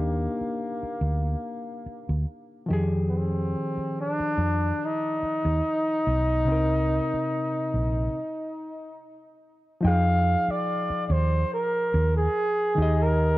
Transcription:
0.00 0.26 D#2 medium
0.00 2.29 A#3 medium
0.00 2.65 A#3 soft
0.00 2.67 D4 soft
0.00 2.64 D#4 medium
0.00 2.68 G4 medium
0.41 muted fingered electric bass stroke soft
0.83 muted fingered electric bass stroke soft
1.01 1.34 D2 medium
1.86 muted fingered electric bass stroke soft
2.09 2.24 D2 medium
2.66 6.02 D#3 medium
2.66 6.01 F3 medium
2.70 3.54 F2 medium
2.70 6.03 G4 medium
2.70 6.04 G#4 medium
3.08 3.19 B3 medium
3.17 3.99 C4 medium
3.77 muted fingered electric bass stroke soft
4.01 4.87 D4 loud
4.20 muted fingered electric bass stroke soft
4.38 4.71 F2 medium
4.85 9.03 D#4 loud
5.23 muted fingered electric bass stroke soft
5.45 5.60 D#2 medium
6.07 6.48 B1 medium
6.45 6.99 C2 loud
6.45 8.12 C3 medium
6.45 8.13 C4 medium
6.50 8.14 D#4 medium
6.50 8.15 A#4 medium
7.14 muted fingered electric bass stroke soft
7.74 8.07 A#1 medium
9.81 10.35 F2 loud
9.81 12.72 F3 medium
9.81 12.73 D#4 medium
9.85 12.76 G#4 medium
9.85 10.52 F5 loud
9.85 12.74 G5 medium
10.48 11.06 D5 loud
10.48 muted fingered electric bass stroke soft
10.90 muted fingered electric bass stroke soft
11.06 11.43 D#2 medium
11.06 11.13 D5 medium
11.12 11.53 C5 loud
11.54 12.14 A#4 medium
11.94 12.27 D#2 medium
12.17 13.04 G#4 loud
12.75 13.38 D#2 medium
12.75 13.38 D#3 medium
12.75 13.38 D#4 medium
12.80 13.38 G4 medium
12.80 13.38 D#5 medium
13.02 13.38 A#4 loud

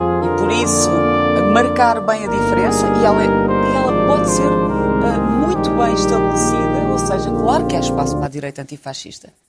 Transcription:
0.00 1.98 F2 soft
0.00 0.23 F3 soft
0.00 0.65 F3 soft
0.00 1.95 F4 soft
0.00 0.24 G#4 medium
0.21 1.98 D3 soft
0.21 0.65 A#4 medium
0.63 1.04 A#3 soft
0.63 1.99 D5 medium
1.04 1.97 A#3 soft
2.26 3.83 G1 soft
2.26 3.88 G3 medium
2.26 3.02 A#3 soft
2.26 3.89 D#4 soft
2.26 2.68 A#4 medium
2.66 3.09 G#4 medium
3.06 3.85 A#3 soft
3.06 3.47 A#4 medium
3.48 3.87 C5 medium
3.86 4.71 G#1 soft
3.86 4.71 F3 soft
3.86 5.50 G#3 medium
3.86 4.72 D4 soft
3.86 4.30 D5 medium
4.28 4.69 C5 medium
4.69 5.53 C2 soft
4.69 5.54 D#3 soft
4.69 5.55 C4 soft
4.69 5.12 A#4 medium
5.11 5.57 G#4 medium
5.54 7.22 A#1 soft
5.54 7.26 D#3 soft
5.54 6.30 G3 soft
5.54 7.25 D#4 soft
5.54 8.11 G4 medium
6.41 6.85 A#3 soft
6.83 7.25 G#3 soft
7.24 8.11 A#1 soft
7.24 8.26 D3 soft
7.24 7.70 A#3 soft
7.24 8.26 F4 soft
7.68 8.12 C4 soft
8.10 8.26 D2 soft
8.10 8.26 D4 soft

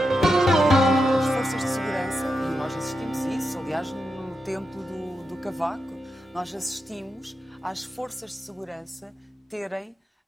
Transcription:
0.00 2.06 C2 medium
0.00 0.10 G2 medium
0.00 0.56 C3 medium
0.10 0.68 G2 medium
0.10 0.33 C5 soft
0.23 0.47 F4 loud
0.23 tabla ke medium
0.36 0.58 C5 soft
0.47 0.70 D4 medium
0.47 tabla tin medium
0.47 tabla ge medium
0.56 1.15 C3 medium
0.60 0.81 C5 soft
0.68 7.83 G2 medium
0.68 4.07 C4 loud
0.68 tabla na loud
0.68 tabla ge loud
1.15 1.63 C3 medium
1.63 8.78 C3 medium
2.06 9.21 C2 medium

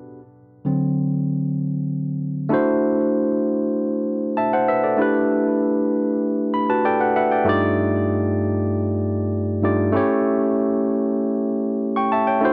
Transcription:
0.65 1.54 D3 medium
0.65 1.55 F#3 soft
0.65 1.55 C4 medium
2.49 4.94 A3 medium
2.49 4.95 D4 medium
2.49 4.95 E4 medium
2.49 4.96 F#4 medium
2.54 4.35 C5 medium
4.37 4.52 E5 medium
4.37 4.52 A5 medium
4.53 4.68 C5 medium
4.53 4.68 F#5 medium
4.68 4.83 B4 medium
4.68 4.83 E5 medium
4.84 5.14 A4 medium
4.84 5.13 D5 medium
4.97 7.42 A3 medium
4.97 7.43 D4 medium
4.97 7.43 E4 medium
4.97 6.52 G4 medium
5.02 6.52 B4 medium
6.54 6.68 B5 medium
6.70 6.85 F#4 medium
6.70 6.84 B4 medium
6.70 6.84 A5 medium
6.85 7.00 A4 medium
6.85 7.00 D5 medium
6.85 7.14 G5 medium
7.00 7.15 B4 medium
7.00 7.15 F#5 medium
7.16 7.31 B4 medium
7.16 7.31 E5 medium
7.16 7.45 F#5 medium
7.31 7.48 D5 medium
7.31 7.61 G5 medium
7.45 9.59 G2 medium
7.45 9.59 A3 medium
7.45 9.60 D#4 medium
7.45 9.60 F4 medium
7.45 9.61 G4 medium
7.49 9.61 D5 medium
9.62 9.94 G2 medium
9.62 9.91 A3 medium
9.62 9.95 D#4 medium
9.62 9.95 F4 medium
9.62 9.95 G4 medium
9.62 9.96 D5 medium
9.92 12.38 A3 medium
9.92 12.38 C#4 medium
9.92 12.39 E4 medium
9.92 12.40 G4 medium
9.97 11.48 C#5 medium
11.96 12.12 G5 medium
11.96 12.11 C#6 medium
12.12 12.27 E5 medium
12.12 12.27 A5 medium
12.27 12.52 C#5 soft
12.27 12.52 G5 medium
12.40 12.52 A3 medium
12.40 12.52 D4 medium
12.40 12.52 E4 medium
12.40 12.52 F#4 medium
12.45 12.52 C5 medium

